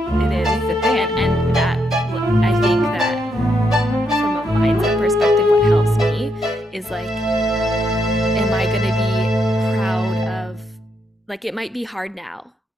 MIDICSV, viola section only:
0, 0, Header, 1, 2, 480
1, 0, Start_track
1, 0, Key_signature, 0, "minor"
1, 0, Tempo, 362319
1, 111, Time_signature, 3, 2, 24, 8
1, 4916, Tempo, 377121
1, 7316, Tempo, 397878
1, 7796, Tempo, 436364
1, 11636, Tempo, 405954
1, 13761, End_track
2, 0, Start_track
2, 0, Title_t, "Viola section"
2, 0, Program_c, 0, 48
2, 101, Note_on_c, 0, 65, 64
2, 588, Note_off_c, 0, 65, 0
2, 590, Note_on_c, 0, 69, 72
2, 2493, Note_off_c, 0, 69, 0
2, 2777, Note_on_c, 0, 64, 61
2, 2987, Note_off_c, 0, 64, 0
2, 3009, Note_on_c, 0, 65, 70
2, 3726, Note_off_c, 0, 65, 0
2, 3727, Note_on_c, 0, 62, 58
2, 3968, Note_off_c, 0, 62, 0
2, 3973, Note_on_c, 0, 60, 58
2, 4430, Note_off_c, 0, 60, 0
2, 4438, Note_on_c, 0, 59, 62
2, 5146, Note_off_c, 0, 59, 0
2, 5164, Note_on_c, 0, 60, 56
2, 5401, Note_off_c, 0, 60, 0
2, 5409, Note_on_c, 0, 62, 57
2, 5856, Note_off_c, 0, 62, 0
2, 5869, Note_on_c, 0, 64, 63
2, 6327, Note_off_c, 0, 64, 0
2, 6337, Note_on_c, 0, 68, 74
2, 8278, Note_off_c, 0, 68, 0
2, 8751, Note_on_c, 0, 69, 40
2, 12470, Note_off_c, 0, 69, 0
2, 13761, End_track
0, 0, End_of_file